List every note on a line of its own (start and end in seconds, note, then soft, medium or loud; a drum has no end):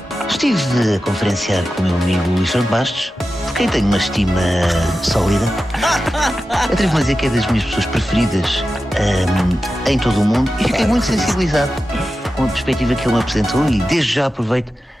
0.00 1.28 C#3 medium
0.00 0.32 E3 medium
0.00 0.33 G#3 medium
0.00 1.28 G#3 medium
0.00 0.33 C#4 medium
0.00 0.33 E4 medium
0.00 1.28 E4 medium
0.00 1.28 C#5 loud
0.00 riser medium
0.11 0.33 G#3 medium
0.11 0.33 C#4 medium
0.11 0.33 E4 medium
0.11 0.33 C#5 medium
0.11 0.33 F#5 medium
0.11 snare medium
0.11 open hi-hat loud
0.23 closed hi-hat soft
0.33 1.27 E3 medium
0.33 1.28 G#3 medium
0.33 0.62 G#3 medium
0.33 0.62 C#4 medium
0.33 1.28 C#4 medium
0.33 0.62 E4 medium
0.33 1.29 E4 medium
0.33 0.62 C#5 medium
0.33 kick loud
0.33 snare medium
0.33 closed hi-hat medium
0.58 snare medium
0.58 open hi-hat loud
0.70 0.87 G#3 medium
0.70 0.87 C#4 medium
0.70 0.87 E4 medium
0.70 0.87 C#5 medium
0.70 0.87 F#5 medium
0.70 closed hi-hat soft
0.82 kick loud
0.82 snare medium
0.82 closed hi-hat medium
0.94 closed hi-hat soft
1.06 1.28 G#3 medium
1.06 1.28 C#4 medium
1.06 1.28 E4 medium
1.06 1.28 C#5 medium
1.06 1.28 F#5 medium
1.06 snare medium
1.06 open hi-hat loud
1.18 closed hi-hat medium
1.29 2.71 B2 medium
1.29 1.75 D#3 medium
1.29 2.71 F#3 medium
1.29 1.75 G#3 medium
1.29 1.57 G#3 loud
1.29 1.57 C#4 medium
1.29 1.76 C#4 medium
1.29 2.71 D#4 medium
1.29 1.57 D#4 medium
1.29 1.76 D#4 medium
1.29 2.71 B4 medium
1.29 1.57 C#5 medium
1.29 1.57 D#5 loud
1.29 kick loud
1.29 snare medium
1.29 closed hi-hat medium
1.42 snare medium
1.54 snare medium
1.54 open hi-hat loud
1.65 1.75 G#3 medium
1.65 1.75 C#4 medium
1.65 1.75 D#4 medium
1.65 1.75 C#5 medium
1.65 1.75 F#5 medium
1.65 snare medium
1.65 closed hi-hat medium
1.76 2.22 D#3 medium
1.76 2.23 G#3 medium
1.76 2.04 G#3 loud
1.76 2.04 C#4 medium
1.76 2.23 C#4 medium
1.76 2.04 D#4 medium
1.76 2.24 D#4 loud
1.76 2.04 C#5 medium
1.76 2.04 D#5 loud
1.76 kick loud
1.76 snare loud
1.76 closed hi-hat medium
1.89 snare medium
1.89 closed hi-hat soft
2.01 snare loud
2.01 open hi-hat loud
2.13 2.23 G#3 medium
2.13 2.23 C#4 medium
2.13 2.23 D#4 medium
2.13 2.23 C#5 medium
2.13 2.23 F#5 medium
2.13 snare medium
2.13 closed hi-hat soft
2.24 2.46 D#3 medium
2.24 2.47 G#3 medium
2.24 2.47 C#4 medium
2.24 2.48 D#4 loud
2.24 kick loud
2.24 snare loud
2.24 closed hi-hat medium
2.24 swell medium
2.37 snare loud
2.48 2.70 D#3 medium
2.48 2.71 G#3 medium
2.48 2.71 G#3 loud
2.48 2.71 C#4 medium
2.48 2.71 D#4 loud
2.48 2.71 D#4 medium
2.48 2.71 C#5 medium
2.48 2.71 D#5 loud
2.48 snare loud
2.48 open hi-hat loud
2.61 snare medium
2.61 closed hi-hat medium
2.97 high tom medium
3.08 mid tom medium
3.20 3.54 C#2 medium
3.20 5.09 C#3 medium
3.20 3.47 G#3 loud
3.20 3.47 C#4 medium
3.20 8.88 C#4 medium
3.20 3.47 E4 medium
3.20 6.98 E4 medium
3.20 5.09 G#4 medium
3.20 3.47 C#5 medium
3.20 3.47 E5 loud
3.20 kick loud
3.20 closed hi-hat medium
3.20 ride medium
3.20 crash loud
3.44 open hi-hat loud
3.56 3.89 C#2 medium
3.56 3.73 G#3 medium
3.56 3.73 C#4 medium
3.56 3.73 E4 medium
3.56 3.73 C#5 medium
3.56 3.73 F#5 medium
3.56 closed hi-hat medium
3.68 kick loud
3.68 clap loud
3.68 closed hi-hat medium
3.68 ride medium
3.80 finger snap medium
3.80 closed hi-hat soft
3.92 4.25 C#2 loud
3.92 4.19 G#3 medium
3.92 4.19 C#4 medium
3.92 4.19 E4 medium
3.92 4.19 C#5 medium
3.92 4.19 F#5 loud
3.92 open hi-hat loud
4.04 closed hi-hat medium
4.15 kick loud
4.15 closed hi-hat medium
4.15 ride medium
4.27 4.42 C#2 loud
4.27 4.44 G#3 medium
4.27 4.44 C#4 medium
4.27 4.44 E4 medium
4.27 4.44 C#5 medium
4.27 4.44 E5 loud
4.39 open hi-hat loud
4.51 closed hi-hat medium
4.63 kick loud
4.63 clap loud
4.63 closed hi-hat medium
4.63 ride medium
4.75 5.08 C#2 loud
4.75 4.92 G#3 medium
4.75 4.92 C#4 medium
4.75 4.92 E4 medium
4.75 4.92 C#5 medium
4.75 4.92 E5 medium
4.75 closed hi-hat soft
4.87 open hi-hat loud
4.99 closed hi-hat medium
5.11 5.44 A1 medium
5.11 6.99 A3 medium
5.11 5.38 A3 loud
5.11 5.38 C#4 medium
5.11 5.38 E4 medium
5.11 5.38 C#5 medium
5.11 5.38 E5 loud
5.11 kick loud
5.11 closed hi-hat medium
5.11 ride medium
5.35 open hi-hat loud
5.46 5.80 A1 loud
5.46 5.63 A3 medium
5.46 5.63 C#4 medium
5.46 5.63 E4 medium
5.46 5.63 C#5 medium
5.46 5.63 F#5 medium
5.46 closed hi-hat medium
5.58 kick loud
5.58 clap loud
5.58 closed hi-hat medium
5.58 ride medium
5.70 finger snap medium
5.70 closed hi-hat soft
5.82 6.15 A1 loud
5.82 6.09 A3 medium
5.82 6.09 C#4 medium
5.82 6.09 E4 medium
5.82 6.09 C#5 medium
5.82 6.09 F#5 loud
5.82 open hi-hat loud
5.94 closed hi-hat medium
6.06 kick loud
6.06 closed hi-hat medium
6.06 ride medium
6.18 6.32 A1 loud
6.18 6.35 A3 medium
6.18 6.35 C#4 medium
6.18 6.35 E4 medium
6.18 6.35 C#5 medium
6.18 6.35 E5 loud
6.30 finger snap medium
6.30 open hi-hat loud
6.42 closed hi-hat medium
6.53 kick loud
6.53 clap loud
6.53 closed hi-hat medium
6.53 ride medium
6.65 6.99 A1 loud
6.65 6.82 A3 medium
6.65 6.82 C#4 medium
6.65 6.82 E4 medium
6.65 6.82 C#5 medium
6.65 6.82 E5 medium
6.65 finger snap medium
6.65 closed hi-hat soft
6.77 open hi-hat loud
6.89 closed hi-hat medium
7.01 7.35 C#2 medium
7.01 8.90 C#3 medium
7.01 7.28 G#3 loud
7.01 7.28 C#4 medium
7.01 7.28 E4 medium
7.01 8.90 E4 medium
7.01 8.90 G#4 loud
7.01 7.28 C#5 medium
7.01 7.28 E5 loud
7.01 kick loud
7.01 closed hi-hat medium
7.01 ride medium
7.25 open hi-hat loud
7.37 7.70 C#2 medium
7.37 7.54 G#3 medium
7.37 7.54 C#4 medium
7.37 7.54 E4 medium
7.37 7.54 C#5 medium
7.37 7.54 F#5 medium
7.37 closed hi-hat medium
7.49 kick loud
7.49 clap loud
7.49 closed hi-hat medium
7.49 ride medium
7.61 finger snap medium
7.61 closed hi-hat soft
7.73 8.06 C#2 medium
7.73 8.00 G#3 medium
7.73 8.00 C#4 medium
7.73 8.00 E4 medium
7.73 8.00 C#5 medium
7.73 8.00 F#5 loud
7.73 open hi-hat loud
7.85 closed hi-hat medium
7.96 kick loud
7.96 closed hi-hat medium
7.96 ride medium
8.08 8.23 C#2 loud
8.08 8.25 G#3 medium
8.08 8.25 C#4 medium
8.08 8.25 E4 medium
8.08 8.25 C#5 medium
8.08 8.25 E5 loud
8.20 open hi-hat loud
8.32 closed hi-hat soft
8.44 kick loud
8.44 clap loud
8.44 closed hi-hat medium
8.44 ride medium
8.56 8.89 C#2 loud
8.56 8.73 G#3 medium
8.56 8.73 C#4 medium
8.56 8.73 E4 medium
8.56 8.73 C#5 medium
8.56 8.73 E5 medium
8.56 closed hi-hat soft
8.68 open hi-hat loud
8.80 closed hi-hat medium
8.92 9.25 B1 medium
8.92 9.19 B3 loud
8.92 10.80 B3 medium
8.92 9.19 D#4 medium
8.92 10.80 D#4 medium
8.92 9.19 F#4 medium
8.92 10.80 F#4 medium
8.92 9.19 D#5 medium
8.92 9.19 F#5 loud
8.92 kick loud
8.92 closed hi-hat medium
8.92 ride medium
9.15 open hi-hat loud
9.27 9.61 B1 loud
9.27 9.44 B3 medium
9.27 9.44 D#4 medium
9.27 9.44 F#4 medium
9.27 9.44 D#5 medium
9.27 9.44 G#5 medium
9.27 closed hi-hat medium
9.39 kick loud
9.39 clap loud
9.39 closed hi-hat medium
9.39 ride medium
9.51 finger snap medium
9.51 closed hi-hat soft
9.63 9.96 B1 medium
9.63 9.90 B3 medium
9.63 9.90 D#4 medium
9.63 9.90 F#4 medium
9.63 9.90 D#5 medium
9.63 9.90 G#5 loud
9.63 open hi-hat loud
9.75 closed hi-hat soft
9.87 kick loud
9.87 closed hi-hat medium
9.87 ride medium
9.99 10.13 B1 loud
9.99 10.16 B3 loud
9.99 10.16 D#4 medium
9.99 10.16 F#4 medium
9.99 10.16 D#5 medium
9.99 10.16 F#5 loud
9.99 closed hi-hat soft
10.11 finger snap medium
10.11 open hi-hat loud
10.23 closed hi-hat soft
10.34 kick loud
10.34 clap loud
10.34 closed hi-hat medium
10.34 ride medium
10.46 10.80 B1 loud
10.46 10.63 B3 medium
10.46 10.63 D#4 medium
10.46 10.63 F#4 medium
10.46 10.63 D#5 medium
10.46 10.63 F#5 medium
10.46 finger snap medium
10.46 closed hi-hat soft
10.58 open hi-hat loud
10.70 closed hi-hat medium
10.82 11.16 C#2 medium
10.82 12.71 C#3 medium
10.82 11.09 G#3 loud
10.82 11.09 C#4 medium
10.82 13.93 C#4 medium
10.82 11.09 E4 medium
10.82 13.93 E4 medium
10.82 12.71 G#4 medium
10.82 11.09 C#5 medium
10.82 11.09 E5 loud
10.82 kick loud
10.82 closed hi-hat medium
10.82 ride medium
11.06 open hi-hat loud
11.18 11.51 C#2 loud
11.18 11.35 G#3 medium
11.18 11.35 C#4 medium
11.18 11.35 E4 medium
11.18 11.35 C#5 medium
11.18 11.35 F#5 medium
11.18 closed hi-hat soft
11.30 kick loud
11.30 clap loud
11.30 closed hi-hat medium
11.30 ride medium
11.42 finger snap medium
11.42 closed hi-hat soft
11.53 11.87 C#2 loud
11.53 11.81 G#3 medium
11.53 11.81 C#4 medium
11.53 11.81 E4 medium
11.53 11.81 C#5 medium
11.53 11.81 F#5 loud
11.53 open hi-hat loud
11.66 closed hi-hat medium
11.77 kick loud
11.77 closed hi-hat medium
11.77 ride medium
11.89 12.04 C#2 loud
11.89 12.06 G#3 medium
11.89 12.06 C#4 medium
11.89 12.06 E4 medium
11.89 12.06 C#5 medium
11.89 12.06 E5 loud
12.01 open hi-hat loud
12.13 closed hi-hat medium
12.25 kick loud
12.25 clap loud
12.25 closed hi-hat medium
12.25 ride medium
12.37 12.70 C#2 loud
12.37 12.54 G#3 medium
12.37 12.54 C#4 medium
12.37 12.54 E4 medium
12.37 12.54 C#5 medium
12.37 12.54 E5 medium
12.37 closed hi-hat soft
12.49 open hi-hat loud
12.61 closed hi-hat medium
12.73 13.06 A1 medium
12.73 13.93 A3 medium
12.73 13.00 A3 loud
12.73 13.00 C#4 medium
12.73 13.00 E4 medium
12.73 13.00 C#5 medium
12.73 13.00 E5 loud
12.73 kick loud
12.73 closed hi-hat medium
12.73 ride medium
12.96 open hi-hat loud
13.08 13.42 A1 loud
13.08 13.25 A3 medium
13.08 13.25 C#4 medium
13.08 13.25 E4 medium
13.08 13.25 C#5 medium
13.08 13.25 F#5 medium
13.08 closed hi-hat medium
13.20 kick loud
13.20 clap loud
13.20 closed hi-hat medium
13.20 ride medium
13.32 finger snap medium
13.32 closed hi-hat soft
13.44 13.77 A1 medium
13.44 13.71 A3 medium
13.44 13.71 C#4 medium
13.44 13.71 E4 medium
13.44 13.71 C#5 medium
13.44 13.71 F#5 loud
13.44 open hi-hat loud
13.56 closed hi-hat medium
13.68 kick loud
13.68 closed hi-hat medium
13.68 ride medium
13.80 13.93 A1 loud
13.80 13.93 A3 medium
13.80 13.93 C#4 medium
13.80 13.93 E4 medium
13.80 13.93 C#5 medium
13.80 13.93 E5 loud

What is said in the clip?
Estive a conferenciar com o meu amigo Luís Franco Bastos, por quem tenho uma estima sólida. Atrevo-me a dizer que é das minhas pessoas preferidas ahm, em todo o mundo e fiquei muito sensibilizado com a perspectiva que ele me apresentou e desde já aproveito